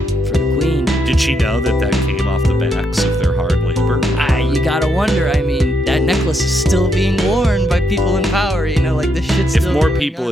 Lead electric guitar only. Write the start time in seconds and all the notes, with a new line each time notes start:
Already playing: G4
0.35 G4
0.62 F4
0.88 E4
1.40 G4
2.19 G4
2.72 A4
2.98 B4
3.51 G4
4.56 G4
4.82 A4
5.08 B4
5.61 G4
6.40 G4
6.93 A4
7.19 B4
7.71 G4
8.77 G4
9.03 F4
9.30 E4
9.82 G4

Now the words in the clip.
for the queen. Did she know that that came off the backs of their hard labor? or- Ah, you gotta wonder. I mean, that necklace is still being worn by people in power. You know, like this shit's if still. more people on.